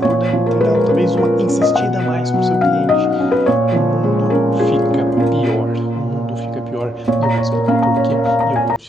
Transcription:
X:1
M:3/4
L:1/16
Q:1/4=104
K:Bbphr
V:1 name="Felt piano"
d3 B c B c2 B3 e | ^f6 =f2 ^d3 =B | d6 B2 A4 | B8- B2 z2 |
[K:Bbm] d b d B f b d B f b a b |]
V:2 name="Felt piano"
B,,2 F,2 A,2 D2 F2 D2 | =B,,2 =B,2 ^F,2 ^C2 ^D2 C2 | B,,2 F,2 A,2 D2 F2 D2 | [B,,B,DF]12 |
[K:Bbm] B,,4 [B,D]8 |]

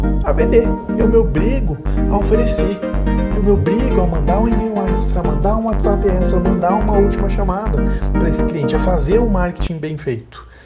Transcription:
X:1
M:4/4
L:1/16
Q:"Swing 16ths" 1/4=124
K:Eblyd
V:1 name="Synth stab"
[G,B,EB] z2 [G,B,EB]2 [G,B,EB] z [G,B,EB] [G,B,EB] z2 [G,B,EB] z4 | [G,B,EG]3 [G,B,Ee]2 [G,B,EB] z [G,B,Ec] z [G,B,EB] [G,B,Ec] z3 [G,B,EB] [G,B,EB] | [G,B,FA] z2 [G,B,FA]2 [G,B,FA] z [G,B,FA] [G,B,FA] z2 [G,B,FA] z4 | [G,B,FG]3 [G,B,Fc]2 [G,B,FA] z [G,B,FB] z [G,B,FA]6- [G,B,FA] |
[G,B,EB] z2 [G,B,EB]2 [G,B,EB] z [G,B,EB] [G,B,EB] z2 [G,B,EB] z4 |]
V:2 name="Analog synth bass" clef=bass
G,,,2 G,,,3 G,,, z2 G,,,3 F,,,2 G,,, z G,,,- | G,,,2 G,,,3 G,,, z2 G,,,3 F,,,2 G,, z G,,,- | G,,,2 G,,,3 G,,, z2 G,,,3 F,,,2 G,,, z G,,,- | G,,,2 G,,,3 G,,, z2 G,,,3 F,,,2 G,,, z G,,,- |
G,,,2 G,,,3 G,,, z2 G,,,3 F,,,2 G,,, z G,,, |]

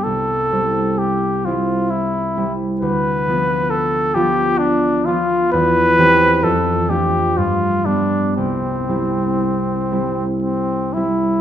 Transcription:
X:1
M:3/4
L:1/8
Q:1/4=64
K:C
V:1 name="Trumpet"
A2 G F E z | B2 A G D F | B2 A G F D | C4 C E |]
V:2 name="Harp"
[C,,G,] [G,CE]2 [G,CE]2 [G,CE] | D,, [F,B,F]2 [F,B,F]2 [F,B,F] | E,, [E,CG] F,, [A,DF] G,, [G,B,D] | C,, [G,CE]2 [G,CE]2 [G,CE] |]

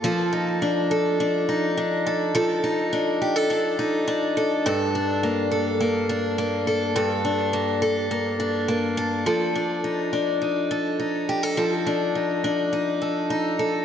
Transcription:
X:1
M:4/4
L:1/16
Q:1/4=104
K:Fmix
V:1 name="Steel-string acoustic guitar"
[F,A]2 E2 D2 A2 D2 E2 D2 A2 | [F,A]2 E2 D2 G A D2 E2 D2 A2 | [G,,A]2 D2 B,2 A2 B,2 D2 B,2 A2 | [G,,A]2 D2 B,2 A2 B,2 D2 B,2 A2 |
[F,A]2 D2 E2 D2 E2 A2 E2 G A | [F,A]2 D2 E2 D2 E2 A2 E2 A2 |]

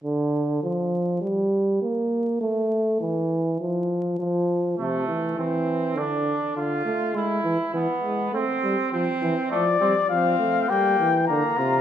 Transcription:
X:1
M:4/4
L:1/8
Q:1/4=101
K:Dm
V:1 name="Trumpet"
z8 | z8 | z8 | z8 |
d2 f2 g2 b2 |]
V:2 name="Trumpet"
z8 | z8 | A,2 C2 D2 F2 | E2 =B,2 C2 C2 |
A, C C2 B, z B, F |]
V:3 name="Euphonium" clef=bass
D,2 F,2 G,2 B,2 | A,2 E,2 F,2 F,2 | C, E, E,2 D, z D, A, | ^G, E, E, G, A, =G, F, E, |
F, G, F, A, G, E, D, C, |]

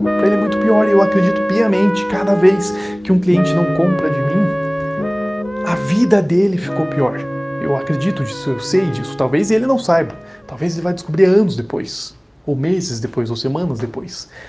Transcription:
X:1
M:4/4
L:1/8
Q:"Swing 16ths" 1/4=72
K:G#m
V:1 name="Flugelhorn"
d c3 B G2 z | d c3 d ^B2 z | d c3 B G2 z | d c2 B G3 z |]
V:2 name="Tine electric piano"
[G,DFB]8 | [D,CF=A]4 [G,FA^B]4 | [C,CEB]4- [C,CEB] [C,CEB]3 | [G,FGB]4 [C,B,^Ec=d]4 |]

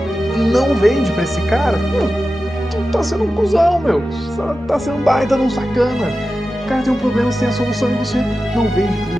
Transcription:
X:1
M:12/8
L:1/16
Q:3/8=52
K:G#m
V:1 name="Violin section"
d16- d2 z6 | B6 e2 d2 c2 d6 e2 f2 g2 |]
V:2 name="Violin section"
d16- d2 z6 | B6 e2 d2 c2 d6 e2 f2 g2 |]
V:3 name="Cello section"
=G16- G4- G z3 | G12 B2 B2 G8 |]
V:4 name="Viola section"
[=G,=G] [A,A] [G,G] [A,A] [G,G] [A,A] G,6 B,2 A,2 ^G,2 A,6 | [G,G] [B,B] [G,G] [B,B] [G,G] [B,B] [G,G] [B,B] [G,G] [B,B] [G,G] [B,B] [G,G] [B,B] [G,G] [B,B] [G,G] [B,B] [G,G] [B,B] [G,G] [B,B] [G,G] [B,B] |]
V:5 name="Double bass section" clef=bass
D,,6 D,,6 D,,6 D,,6 | G,,,6 G,,,6 G,,,6 G,,,6 |]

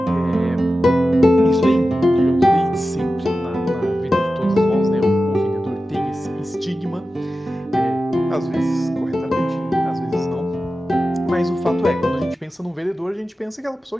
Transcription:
X:1
M:3/4
L:1/16
Q:1/4=74
K:C
V:1 name="Nylon-string guitar"
c4 B2 A2 c2 F2 | G4 A2 B2 c2 A2 | A4 G4 z4 | G2 F2 E3 A c2 G2 |
A4 G2 F2 A B c d |]
V:2 name="Nylon-string guitar" clef=bass
(3F,,2 A,2 C2 (3C,2 C2 A,2 (3C2 C,2 C2 | (3F,,2 G2 B,2 (3F,2 B,2 G2 (3E,,2 G,2 [G,C]2 | (3G,,2 G2 B,2 (3D,2 B,2 G2 (3B,2 D,2 B,2 | C,2 E,2 [E,C]2 C2 [E,C]2 E,2 |
F,,2 C,2 [F,C]2 F,2 [F,C]2 C,2 |]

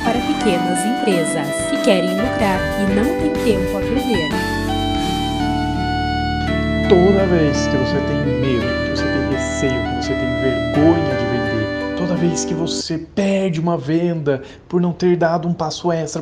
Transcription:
X:1
M:3/4
L:1/16
Q:1/4=84
K:D
V:1 name="Fiddle"
g2 f4 e2 e4 | d4 B6 g b | a2 g4 f2 f4 | e4 d6 B c |
d2 d2 e3 f e4 | d8 z4 |]
V:2 name="Mandolin"
G,2 [DB]2 D2 B6 | G,2 [DBg]2 D2 B6 | A,2 [EA]2 E2 A6 | A,2 [EAf]2 E2 A6 |
G,2 [DBg]2 D2 B6 | G,2 [DBg]2 D2 B6 |]
V:3 name="Steel-string acoustic guitar"
[E,,B,,G,B,DE]4 [G,B,DE]2 [G,B,DE]2 [G,B,DE]2 [G,B,DE]2 | [G,,D,G,B,DG]4 [G,B,DG]4 [G,B,DG]2 [G,B,DG]2 | [D,F,A,DE]4 [F,A,DE]2 [A,DE]2 [F,A,DE]4 | [D,F,A,DE]4 [F,A,DE]2 [A,DE]2 [F,A,DE]2 [A,DE]2 |
[E,,B,,G,B,DE]4 [G,B,DE]4 [G,B,DE]4 | [G,,D,G,B,DG]4 [G,B,DG]4 [G,B,DG]4 |]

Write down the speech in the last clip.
para pequenas empresas que querem lucrar e não têm tempo a perder. Toda vez que você tem medo, que você tem receio, que você tem vergonha de vender, toda vez que você perde uma venda por não ter dado um passo extra,